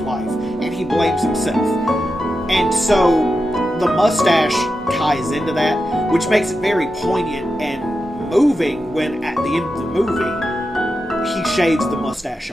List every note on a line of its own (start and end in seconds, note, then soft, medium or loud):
0.00 0.25 D2 medium
0.00 0.72 F#4 medium
0.00 0.75 F#5 medium
0.26 0.56 F#3 medium
0.26 0.56 B3 medium
0.26 0.56 D4 medium
0.58 0.88 F#3 medium
0.58 0.88 B3 medium
0.58 0.88 D4 medium
0.90 1.22 F#2 medium
0.90 1.06 G#4 medium
0.90 1.06 G#5 loud
1.05 1.52 F#4 medium
1.05 1.55 F#5 medium
1.23 1.53 A3 medium
1.23 1.53 B3 medium
1.23 1.53 D#4 medium
1.54 1.85 A3 medium
1.54 1.85 B3 medium
1.54 1.86 D#4 medium
1.54 1.86 A4 medium
1.54 1.88 A5 loud
1.88 2.20 E2 medium
1.88 2.19 C#5 medium
1.88 2.21 C#6 loud
2.20 2.52 G#3 medium
2.20 2.53 B3 medium
2.20 2.53 E4 medium
2.20 2.53 B4 medium
2.20 2.55 B5 loud
2.55 2.86 G#3 medium
2.55 2.86 B3 medium
2.55 2.86 E4 medium
2.55 2.87 A4 medium
2.55 2.89 A5 loud
2.88 3.21 B1 medium
2.88 3.05 G#4 medium
2.88 3.05 G#5 loud
3.04 3.52 F#4 medium
3.04 3.55 F#5 loud
3.21 3.51 F#3 medium
3.21 3.52 B3 medium
3.21 3.52 D#4 medium
3.54 3.85 F#3 medium
3.54 3.85 B3 medium
3.54 3.85 D#4 medium
3.54 3.86 B4 medium
3.54 3.87 B5 loud
3.87 4.19 A1 medium
3.87 4.18 D#5 medium
3.87 4.20 D#6 loud
4.19 4.51 F#3 medium
4.19 4.51 B3 medium
4.19 4.51 F#4 medium
4.19 4.52 C#5 medium
4.19 4.54 C#6 loud
4.53 4.85 F#3 medium
4.53 4.85 B3 medium
4.53 4.85 F#4 medium
4.53 4.86 B4 medium
4.53 4.88 B5 loud
4.87 5.22 G#1 medium
4.87 5.37 C#5 medium
4.87 5.40 C#6 medium
5.23 5.55 G#3 medium
5.23 5.56 B3 medium
5.23 5.56 E4 medium
5.40 5.58 B4 medium
5.40 5.59 B5 medium
5.58 5.90 G#3 medium
5.58 5.90 B3 medium
5.58 5.90 E4 medium
5.58 5.91 G#4 medium
5.58 5.92 G#5 medium
5.92 6.26 A1 medium
5.92 6.08 F#4 medium
5.92 6.09 F#5 medium
6.09 6.61 B4 medium
6.09 6.64 B5 medium
6.27 6.60 F#3 medium
6.27 6.60 C#4 medium
6.27 6.61 F#4 medium
6.63 6.99 F#3 medium
6.63 6.99 C#4 medium
6.63 6.99 F#4 medium
6.63 7.00 A4 medium
6.63 7.01 A5 medium
7.02 7.41 B1 medium
7.02 7.70 A4 medium
7.02 7.72 A5 loud
7.42 7.78 G#3 soft
7.42 7.78 B3 soft
7.42 7.78 E4 medium
7.74 7.82 A5 medium
7.81 8.17 G#3 medium
7.81 8.17 B3 soft
7.81 8.17 E4 medium
7.81 9.14 G#4 medium
7.81 9.18 G#5 medium
8.20 8.57 B1 medium
8.59 8.94 F#3 medium
8.59 8.95 B3 medium
8.59 8.95 D#4 medium
8.98 9.33 F#3 medium
8.98 9.33 B3 soft
8.98 9.33 D#4 medium
9.37 9.72 E2 medium
9.37 9.54 C#5 medium
9.37 9.55 C#6 loud
9.54 10.05 B4 medium
9.54 10.08 B5 medium
9.73 10.05 G#3 medium
9.73 10.05 B3 soft
9.73 10.05 E4 medium
10.08 10.39 G#3 medium
10.08 10.39 B3 medium
10.08 10.39 E4 medium
10.08 10.15 E6 medium
10.16 10.22 F#6 medium
10.21 10.41 E5 medium
10.21 10.41 E6 medium
10.42 10.75 B2 medium
10.42 10.74 G#5 medium
10.42 10.75 G#6 loud
10.75 11.08 G#3 soft
10.75 11.08 B3 medium
10.75 11.08 E4 medium
10.75 11.09 F#5 medium
10.75 11.11 F#6 medium
11.10 11.42 G#3 soft
11.10 11.43 B3 medium
11.10 11.43 E4 medium
11.10 11.43 E5 medium
11.10 11.45 E6 medium
11.45 11.79 D#2 medium
11.45 11.78 D#5 medium
11.45 11.80 D#6 medium
11.79 12.13 A3 soft
11.79 12.13 B3 soft
11.79 12.13 F#4 medium
11.79 12.13 C#5 medium
11.79 12.13 C#6 medium